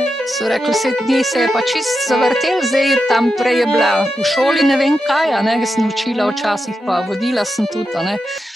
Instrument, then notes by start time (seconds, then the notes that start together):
violin
0.06 C#5
0.19 B4
0.33 C#5
0.46 B4
0.59 D4
0.73 A4
0.86 B4
0.99 A4
1.11 B4
1.23 C#5
1.34 E4
1.47 A4
1.61 B4
1.73 A4
1.86 B4
1.97 C#5
2.09 A3
2.23 B4
2.35 C#5
2.47 B4
2.60 C#5
2.73 D5
2.84 C#5
2.96 B4
3.09 A4
3.23 G#4
3.38 F#4
3.51 E4
3.64 D4
3.78 C#5
3.91 D5
4.05 C#5
4.18 D5
4.32 E5
4.43 E4
4.59 C#5
4.72 D5
4.87 C#5
5.00 D5
5.14 E5
5.28 A3
6.14 B3
6.28 C#4
6.41 D4
6.55 C#4
6.67 A3
6.82 B3
6.94 F#4
7.09 B4
7.22 C#5
7.35 B4
7.47 C#5
7.60 D5
7.72 F4
7.88 B4
7.99 C#5
8.13 B4
8.26 C#5